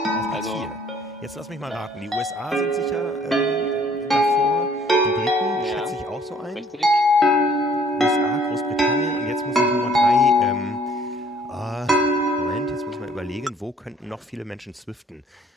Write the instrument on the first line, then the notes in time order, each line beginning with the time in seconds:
handbells
0.05 A3 A5
0.89 C#5
1.70 C#5 E5
2.12 F#5
2.52 C#4 G#4 C#5
3.31 C#4 G#4 C#5 E5
4.10 C#4 G#4 C#5 G#5
4.90 F#4 A4 C#5 A5
5.27 F#5
6.83 G#5
7.22 D4 F#4 D5
8.01 D4 F#4 D5 F#5
8.79 D4 F#4 D5 A5
9.56 B3 F#4 D5 B5
9.95 G#5
11.89 D4 F#4 D5 B5
13.47 E6